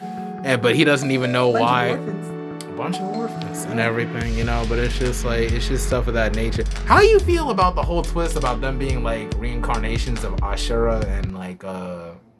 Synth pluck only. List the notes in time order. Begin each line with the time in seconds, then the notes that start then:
Already playing: F#3
0.17 F#3
0.38 F#3
0.60 F#3
0.81 E3
1.66 E3
1.87 E3
2.08 E3
2.30 E3
2.51 E3
3.36 E3
3.57 E3
3.78 E3
4.00 E3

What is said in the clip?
And but he doesn't even know bunch why of bunch of orphans and everything, you know. But it's just like it's just stuff of that nature. How do you feel about the whole twist about them being like reincarnations of Ashura and like uh,